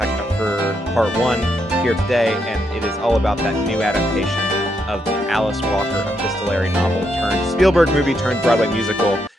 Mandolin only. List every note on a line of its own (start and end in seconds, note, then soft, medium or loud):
0.02 0.12 C4 medium
0.02 0.12 E4 medium
0.02 0.12 C5 loud
0.02 0.13 G5 medium
0.58 0.68 C4 medium
0.58 0.68 E4 medium
0.58 0.68 C5 medium
0.58 0.69 G5 loud
1.14 1.24 C4 medium
1.14 1.24 F4 medium
1.14 1.24 C5 medium
1.14 1.25 A5 medium
1.70 1.80 C4 medium
1.70 1.81 F4 loud
1.70 1.81 C5 medium
1.70 1.81 A5 loud
2.26 2.36 A#3 medium
2.26 2.36 G4 medium
2.26 2.36 D5 medium
2.26 2.37 G5 medium
2.82 2.92 A#3 medium
2.82 2.92 G4 medium
2.82 2.92 D5 medium
2.82 2.92 G5 medium
3.38 3.48 C4 medium
3.38 3.48 E4 medium
3.38 3.49 C5 medium
3.38 3.49 G5 medium
3.94 4.04 C4 medium
3.94 4.04 E4 medium
3.94 4.05 C5 loud
3.94 4.05 G5 loud
4.50 4.60 A#3 medium
4.50 4.60 G4 medium
4.50 4.61 D5 medium
4.50 4.61 G5 medium
5.06 5.16 A#3 medium
5.06 5.17 G4 medium
5.06 5.17 D5 medium
5.06 5.17 G5 loud
5.62 5.72 C4 medium
5.62 5.73 E4 loud
5.62 5.73 C5 medium
5.62 5.73 G5 medium
6.18 6.28 C4 medium
6.18 6.29 E4 medium
6.18 6.29 C5 loud
6.18 6.29 G5 loud
6.74 6.84 C4 medium
6.74 6.84 F4 loud
6.74 6.85 C5 medium
6.74 6.85 A5 medium
7.30 7.40 C4 loud
7.30 7.41 F4 medium
7.30 7.41 C5 loud
7.30 7.41 A5 loud
7.87 7.97 C4 medium
7.87 7.97 E4 medium
7.87 7.97 C5 medium
7.87 7.97 G5 loud
8.43 8.53 C4 loud
8.43 8.53 E4 medium
8.43 8.53 C5 medium
8.43 8.53 G5 loud
8.99 9.09 A#3 loud
8.99 9.09 G4 medium
8.99 9.09 D5 medium
8.99 9.09 G5 loud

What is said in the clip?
talking about for part one here today, and it is all about that new adaptation of the Alice Walker epistolary novel turned Spielberg movie turned Broadway musical,